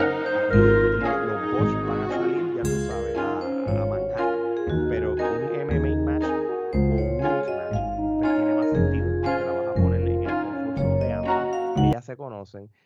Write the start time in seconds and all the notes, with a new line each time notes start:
Already playing: D#4 F#5
0.00 C#4 A#4 A#5
0.25 C5
0.50 G#1 G#2 F4 A#4
1.04 C#4 G#4 F5 G#5
1.31 D#4
1.58 G#1 G#2
1.84 F#4
2.12 C4 F4 D#5 G#5
2.38 F4
2.64 C#2 F4 G#4, triangle
2.91 A#4
3.16 C#4 D#4 F4 G#5
3.41 C#4 C5
3.67 G#1 G#2 F4 C#5
3.93 F#4
4.18 C#4 F4 A#4 G#5
4.57 G#4
4.69 D#2 D#4 F#4
4.96 G#4
5.19 C4 D#4 F#4 A#4 G#5
5.47 F4
5.71 D#2 D#4 G#4
6.22 C4 D#4 G#4 A#4 G#5
6.48 F#4
6.73 C#2 F4 C5
6.98 C#5
7.23 C#4 F4 G#4 G#5
7.47 F#4 D#5
7.73 G#1 G#2 F4 F5
7.98 D#4
8.24 C#4 F4 C#5 G#5
8.62 A#4
8.75 F1 F2 C#4 G#4
9.01 F4
9.25 C#4 F4 C5 G#5
9.76 F1 F2 C#4 A#4
10.03 F4
10.26 C#4 D#4 F4 G#5
10.53 C#4
10.77 F#1 F#2 A#3 C#5
11.01 D#5
11.27 C#4 F#4 A#5
11.53 F5
11.77 C#2 D#4 F#5